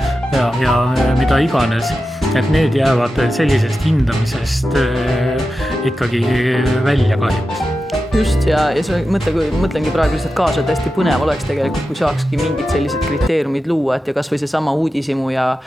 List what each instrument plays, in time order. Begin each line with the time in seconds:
0.00 upright bass B1, grand piano E5, brush sweep, kick, snare
0.04 grand piano F5
0.23 grand piano G5
0.32 upright bass A1, grand piano A5, kick, snare, hi-hat pedal
0.52 grand piano A#5, snare
0.64 upright bass G1, grand piano B5, brush sweep, kick, snare
0.83 grand piano A5, muted upright bass stroke
0.95 upright bass B1, grand piano A3 B3 D4 F4, kick, snare, hi-hat pedal
0.99 grand piano G5
1.15 grand piano F#5, snare
1.27 upright bass D2, grand piano F5, brush sweep, kick, snare
1.45 grand piano A4, muted upright bass stroke, snare
1.58 upright bass F2, kick, snare, hi-hat pedal
1.63 grand piano D5
1.77 muted upright bass stroke, snare
1.82 grand piano F5
1.90 upright bass E2, brush sweep, kick, snare
1.95 grand piano E5
2.21 upright bass G2, grand piano G3 A3 D4 E4, kick, snare, hi-hat pedal
2.41 snare
2.53 upright bass A2, brush sweep, kick, snare
2.84 upright bass B2, kick, snare, hi-hat pedal
3.05 snare
3.17 upright bass A#2, grand piano G#3 C4 D4 F4, brush sweep, kick, snare
3.48 upright bass G#2, kick, snare, hi-hat pedal
3.68 snare
3.80 upright bass G2, brush sweep, kick, snare
3.99 kick
4.11 upright bass B1, kick, snare, hi-hat pedal
4.31 snare
4.43 upright bass C2, brush sweep, kick, snare
4.63 grand piano G3 B3 D4 E4
4.74 upright bass B1, grand piano E4 B4, kick, snare, hi-hat pedal
4.95 grand piano F4 D5, snare
5.06 upright bass C2, grand piano G4 E5, brush sweep, kick, snare
5.27 grand piano G4 E5
5.38 upright bass E2, grand piano G4 D5, kick, snare, hi-hat pedal
5.58 grand piano D#4 C5, kick, snare
5.70 upright bass F2, grand piano G#3 C4 D#4 G4, brush sweep, kick, snare
6.01 upright bass G#2, kick, snare, hi-hat pedal
6.21 grand piano G#3 C4 D4 F4, snare
6.33 upright bass A#2, brush sweep, kick, snare
6.53 grand piano G#3 C4 D4 G4
6.65 upright bass G#2, kick, snare, hi-hat pedal
6.85 snare
6.97 upright bass G2, grand piano G#3 B3 D#4 F#4, brush sweep, kick, snare
7.18 grand piano G3 A#3 D4 F4
7.29 upright bass F2, grand piano D5 A5, kick, snare, hi-hat pedal
7.49 grand piano C5 A5, snare
7.60 upright bass D#2, grand piano A#4 G5, brush sweep, kick, snare
7.80 muted upright bass stroke
7.92 upright bass A#1, grand piano G4 D#5, kick, snare, hi-hat pedal
8.11 grand piano G4 D5, kick, crash
8.23 upright bass C2, grand piano G3 A#3 D4 E4, brush sweep
8.56 upright bass A#1, kick, snare, hi-hat pedal
8.76 snare
8.88 upright bass A1, brush sweep, kick, snare
9.19 upright bass G1, kick, snare, hi-hat pedal
9.39 snare
9.51 upright bass F1, grand piano G3 A3 C4 D4, brush sweep, kick, snare
9.70 muted upright bass stroke
9.83 upright bass A1, grand piano F4 C5, kick, snare, hi-hat pedal
10.03 grand piano F4 D5, kick, crash
10.13 upright bass B1, brush sweep
10.46 upright bass C2, grand piano G4 E5, kick, snare, hi-hat pedal
10.66 grand piano A4 F5, snare
10.78 upright bass D2, brush sweep, kick, snare
10.99 grand piano F3 A3 C4 E4 C5 A5
11.10 upright bass F2, kick, snare, hi-hat pedal
11.20 upright bass D2
11.30 upright bass C2, snare
11.42 upright bass G2, brush sweep, kick, snare
11.62 grand piano F3 A3 B3 D4
11.74 upright bass D3, kick, snare, hi-hat pedal
11.94 snare
12.05 upright bass C3, brush sweep, kick, snare
12.37 upright bass G2, grand piano E4 B4, kick, snare, hi-hat pedal
12.54 grand piano C#5, muted upright bass stroke, snare
12.58 grand piano F4 D5
12.69 upright bass E2, grand piano G4 D5, brush sweep, kick, snare
12.87 grand piano E4 C5
13.01 upright bass F2, kick, snare, hi-hat pedal
13.12 grand piano B4
13.18 grand piano E3 F#3 A3 C4 C5, kick, crash
13.23 grand piano E4